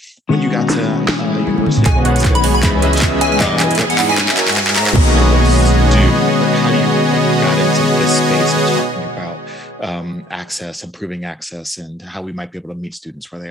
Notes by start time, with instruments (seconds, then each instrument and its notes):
0.29 analog synth pad B2 G#3 C#4 D#4, clean electric guitar D#3 G#3 B3 C#4, harp G#3
0.33 clean electric guitar F#4
0.42 harp F#4
0.50 harp G#3
0.61 harp D#4
0.70 harp B4, snare
0.81 harp G#3
0.89 harp C#4
1.00 harp G#3
1.06 analog synth pad C#3 B3 E4, clean electric guitar E3 G#3 B3 C#4, harp G#3, finger snap, snare
1.10 clean electric guitar G#4
1.19 harp G#4
1.28 harp G#3
1.38 harp E4
1.47 harp C#5, high tom
1.58 harp G#3, high tom
1.66 harp C#4, mid tom
1.77 harp G#3, mid tom
1.84 detuned saw bass B1, clean electric guitar D#3 G#3 B3 C#4, supersaw synth B3 F#4 G#4 C#5 D#5, analog synth pad B3 G#4 C#5 D#5, synth pluck D#5, digital synth lead G#5, kick, clap, closed hi-hat, riser
1.88 clean electric guitar F#4
1.97 harp F#4
2.05 detuned saw bass B1, harp G#3, supersaw synth B3 F#4 G#4 C#5 F#5, synth pluck F#5, closed hi-hat
2.16 harp D#4, closed hi-hat
2.20 closed hi-hat
2.24 detuned saw bass B1, supersaw synth B3 F#4 G#4 C#5 F#5, harp B4, synth pluck F#5, kick, clap, closed hi-hat
2.35 harp G#3, digital synth lead B5, closed hi-hat
2.44 detuned saw bass B1, supersaw synth B3 F#4 G#4 C#5 G#5, harp C#4, synth pluck G#5, open hi-hat
2.54 harp G#3, digital synth lead B5
2.61 detuned saw bass C#2, clean electric guitar E3 G#3 B3 C#4 G#4, analog synth pad C#4 B4 E5, supersaw synth C#4 G#4 B4 D#5 E5, synth pluck E5, digital synth lead B5, kick, clap, closed hi-hat
2.74 harp G#4
2.82 detuned saw bass C#2, harp G#3, supersaw synth C#4 G#4 B4 D#5 E5, synth pluck E5, closed hi-hat
2.93 harp E4, closed hi-hat
2.97 closed hi-hat
3.02 detuned saw bass C#2, supersaw synth C#4 G#4 B4 E5, harp C#5, synth pluck E5, kick, clap, closed hi-hat
3.13 harp G#3
3.21 detuned saw bass C#2, supersaw synth C#4 G#4 B4 D#5 E5, harp C#4, synth pluck E5, digital synth lead G#5, closed hi-hat
3.32 harp G#3, digital synth lead G#5
3.38 detuned saw bass E1, clean electric guitar E3 G#3 B3 D#5, analog synth pad E3 B3 D#5, supersaw synth E3 E4 G#4 F#5, digital synth lead D#5, synth pluck F#5, kick, clap, closed hi-hat
3.43 clean electric guitar G#4
3.51 harp G#4
3.60 detuned saw bass E1, supersaw synth E3 E4 G#4 D#5 G#5, harp G#3, synth pluck G#5, clap, closed hi-hat
3.71 harp E4, closed hi-hat
3.75 closed hi-hat
3.79 detuned saw bass E2, supersaw synth E3 E4 G#4 D#5 G#5, synth pluck G#5, kick, clap, closed hi-hat
3.90 harp G#3, digital synth lead F#5, closed hi-hat
3.99 detuned saw bass E2, supersaw synth E3 E4 G#4 D#5 B5, harp D#4, synth pluck B5, clap, open hi-hat
4.09 harp G#3, digital synth lead G#5
4.16 detuned saw bass F#1, clean electric guitar E3 F#3 A#3 C#4 F#4, supersaw synth F#3 F#4 A#4 E5 G#5, analog synth pad F#3 C#4 A#4 E5, harp A#3, synth pluck G#5, digital synth lead G#5, kick, clap, closed hi-hat
4.29 harp A#4, clap
4.37 detuned saw bass F#1, supersaw synth F#3 F#4 A#4 E5 G#5, harp A#3, synth pluck G#5, clap, closed hi-hat
4.48 harp F#4, clap, closed hi-hat
4.52 closed hi-hat
4.57 detuned saw bass F#1, supersaw synth F#3 F#4 A#4 G#5, harp E5, synth pluck G#5, kick, clap, closed hi-hat
4.67 harp A#3, clap
4.76 detuned saw bass F#2, supersaw synth F#3 F#4 A#4 E5 A#5, harp E4, synth pluck A#5, clap, closed hi-hat
4.87 harp A#3, clap
4.92 detuned saw bass B1, analog synth pad B2 G#3 C#5 D#5, clean electric guitar D#3 G#3 B3, harp G#3, supersaw synth B3 F#4 G#4 C#5 D#5, synth pluck D#5, kick, crash
4.97 clean electric guitar C#4 F#4